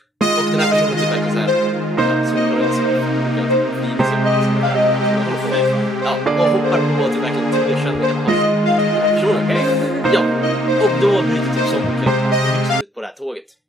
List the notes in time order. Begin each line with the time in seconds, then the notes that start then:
0.21 D#3 G#3 F4 D#5
0.59 F5
0.71 D#5
0.97 D#5
1.47 C5
1.97 C3 A#3 D#4 C5
2.35 D#5
2.61 C5
3.49 C5
3.99 C3 G#3 G4 C5
4.25 D#5
4.63 F5
4.75 D#5
5.00 D#5
5.51 C5
6.01 C5
6.26 D3 A#3 G#4 D5
6.39 D5
6.64 C5
7.52 C5
8.02 C5
8.27 D#3 G#3 F4 D#5
8.66 F5
8.78 D#5
9.04 D#5
9.54 C5
10.04 C3 A#3 D#4 C5
10.43 D#5
10.68 C5
11.56 C5
12.06 C3 G#3 G4 C5
12.32 D#5
12.69 F5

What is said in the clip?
Och den här personen typ verkligen så här. Ja, som koreansk film brukar att de vrider sig och bryter sina lemmar och allting och håller på. Ja, och hoppar på och typ verkligen tuggar sönder hela halsen på den här personen. Okej. Ja, och då bryter typ zombie-apokalypsen ut på det här tåget.